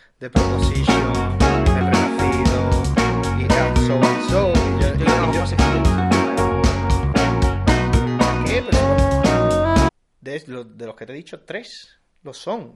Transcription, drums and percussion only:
0.36 kick, snare, closed hi-hat
0.62 kick, closed hi-hat
0.75 closed hi-hat
0.89 snare, closed hi-hat
1.14 closed hi-hat
1.40 kick, snare, closed hi-hat
1.66 kick, closed hi-hat
1.93 snare, closed hi-hat
2.19 closed hi-hat
2.32 closed hi-hat
2.45 kick, snare, closed hi-hat
2.72 kick, closed hi-hat
2.84 closed hi-hat
2.98 snare, closed hi-hat
3.23 closed hi-hat
3.50 kick, snare, closed hi-hat
3.76 kick, closed hi-hat
4.03 snare, closed hi-hat
4.28 snare, closed hi-hat
4.55 kick, snare, closed hi-hat
4.81 kick, closed hi-hat
5.07 snare, closed hi-hat
5.33 closed hi-hat
5.59 kick, snare, closed hi-hat
5.84 kick, closed hi-hat
6.11 snare, closed hi-hat
6.37 closed hi-hat
6.64 kick, snare, closed hi-hat
6.90 kick, closed hi-hat
7.16 snare, closed hi-hat
7.42 kick, closed hi-hat
7.67 kick, snare, closed hi-hat
7.93 kick, closed hi-hat
8.21 snare, closed hi-hat
8.46 snare, closed hi-hat
8.72 kick, snare, closed hi-hat
8.98 kick, closed hi-hat
9.11 closed hi-hat
9.24 snare, closed hi-hat
9.50 closed hi-hat
9.76 kick, snare, closed hi-hat

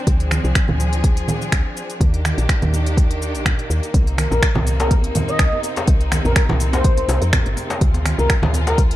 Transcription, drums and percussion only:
0.07 kick, closed hi-hat, shaker
0.20 closed hi-hat
0.31 finger snap, high conga, shaker
0.45 shaker
0.55 finger snap, kick, closed hi-hat, shaker
0.68 high conga, low conga
0.80 shaker
0.93 closed hi-hat, shaker
1.04 kick, closed hi-hat, shaker
1.17 closed hi-hat
1.28 high conga, low conga, shaker
1.42 shaker
1.52 finger snap, kick, closed hi-hat, shaker
1.77 shaker
1.90 closed hi-hat, shaker
2.01 kick, closed hi-hat, high conga, shaker
2.14 closed hi-hat
2.25 finger snap, high conga, shaker
2.38 closed hi-hat, shaker
2.49 finger snap, kick, closed hi-hat, shaker
2.62 closed hi-hat, high conga, low conga
2.73 high conga, shaker
2.86 closed hi-hat, shaker
2.97 kick, closed hi-hat, shaker
3.11 closed hi-hat
3.22 shaker
3.35 closed hi-hat, shaker
3.45 finger snap, kick, closed hi-hat, low conga, shaker
3.59 closed hi-hat
3.71 shaker
3.83 closed hi-hat, shaker
3.94 kick, closed hi-hat, djembe tone, shaker
4.07 closed hi-hat
4.18 finger snap, open hi-hat, high conga, shaker
4.32 djembe tone, shaker
4.43 finger snap, kick, closed hi-hat, shaker
4.55 djembe slap, djembe tone, high conga, low conga
4.67 open hi-hat, shaker
4.80 closed hi-hat, djembe slap, shaker
4.91 kick, closed hi-hat, djembe tone, shaker
5.04 closed hi-hat
5.15 open hi-hat, high conga, djembe tone, djembe bass, low conga, shaker
5.28 shaker
5.39 finger snap, kick, closed hi-hat, shaker
5.52 djembe tone
5.63 open hi-hat, shaker
5.76 closed hi-hat, djembe slap, djembe tone, shaker
5.87 kick, closed hi-hat, shaker
6.01 closed hi-hat
6.12 finger snap, open hi-hat, djembe tone, high conga, shaker
6.25 djembe bass, shaker
6.36 finger snap, kick, closed hi-hat, djembe tone, shaker
6.49 djembe slap, high conga, low conga
6.60 open hi-hat, shaker
6.73 closed hi-hat, djembe slap, djembe tone, djembe bass, shaker
6.84 kick, closed hi-hat, shaker
6.97 closed hi-hat, djembe tone
7.09 open hi-hat, djembe slap, shaker
7.22 closed hi-hat, shaker
7.33 finger snap, kick, closed hi-hat, djembe tone, low conga, shaker
7.46 closed hi-hat
7.57 open hi-hat, djembe tone, shaker
7.70 closed hi-hat, djembe slap, shaker
7.81 kick, closed hi-hat, shaker
7.94 closed hi-hat, djembe tone
8.05 finger snap, open hi-hat, high conga, shaker
8.19 djembe tone, shaker
8.30 finger snap, kick, closed hi-hat, shaker
8.43 djembe slap, high conga, low conga
8.54 open hi-hat, djembe tone, shaker
8.67 closed hi-hat, djembe slap, shaker
8.78 kick, closed hi-hat, djembe tone, shaker
8.91 closed hi-hat

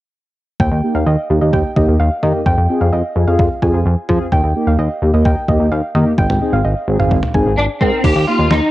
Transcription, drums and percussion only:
0.60 kick
1.53 kick
1.76 kick
2.23 mid tom
2.46 kick
3.39 kick
3.62 kick
4.09 kick, mid tom
4.32 kick
5.25 kick
5.48 kick
5.95 mid tom
6.18 kick
6.30 mid tom
7.00 mid tom
7.11 kick
7.23 mid tom
7.34 kick
7.81 kick
8.04 kick, crash
8.51 snare

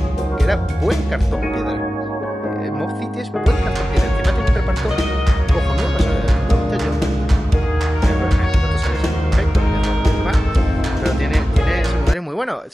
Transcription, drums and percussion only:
0.18 closed hi-hat
0.40 kick, closed hi-hat
0.69 closed hi-hat
0.81 snare
0.91 snare, closed hi-hat
1.21 kick, snare, closed hi-hat
3.46 kick, crash
3.76 clap, ride
3.96 kick, snare, ride
4.24 kick, clap, ride
4.47 kick, ride
4.76 clap, ride
4.87 snare
4.98 snare, ride
5.27 kick, snare, clap, ride
5.48 kick, ride
5.78 clap, ride
5.99 kick, snare, ride
6.28 kick, clap, ride
6.50 kick, ride
6.79 clap, ride
6.91 snare
7.02 snare, ride
7.30 kick, snare, clap, ride
7.52 kick, ride
7.81 clap, ride
8.02 kick, snare, ride
8.31 kick, clap, ride
8.53 kick, ride
8.82 clap, ride
8.93 snare
9.04 snare, ride
9.33 kick, snare, clap, ride
9.55 kick, ride
9.84 clap, ride
10.05 kick, snare, ride
10.33 kick, clap, ride
10.54 kick, ride
10.84 clap, ride
10.95 snare
11.06 snare, ride
11.34 kick, clap, ride
11.56 kick, ride
11.85 clap, ride
12.06 kick, snare, ride

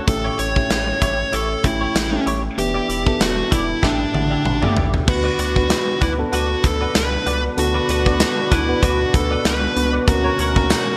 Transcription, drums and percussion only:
0.08 kick, closed hi-hat
0.39 closed hi-hat
0.56 kick
0.70 snare, closed hi-hat
1.02 kick, closed hi-hat
1.33 closed hi-hat
1.64 kick, closed hi-hat
1.96 snare, closed hi-hat
2.27 closed hi-hat
2.58 closed hi-hat
2.90 closed hi-hat
3.07 kick
3.21 snare, closed hi-hat
3.52 kick, closed hi-hat
3.83 kick, snare
4.14 high tom
4.45 mid tom
4.62 mid tom
4.77 floor tom
4.94 floor tom
5.08 kick, crash
5.39 closed hi-hat
5.56 kick
5.70 snare, closed hi-hat
6.01 kick, closed hi-hat
6.33 closed hi-hat
6.64 kick, closed hi-hat
6.95 snare, closed hi-hat
7.27 closed hi-hat
7.58 closed hi-hat
7.89 closed hi-hat
8.06 kick
8.20 snare, closed hi-hat
8.52 kick, closed hi-hat
8.83 kick, closed hi-hat
9.14 kick, closed hi-hat
9.45 snare, closed hi-hat
9.77 closed hi-hat
10.08 kick, closed hi-hat
10.39 closed hi-hat
10.56 kick
10.70 snare, closed hi-hat, tambourine

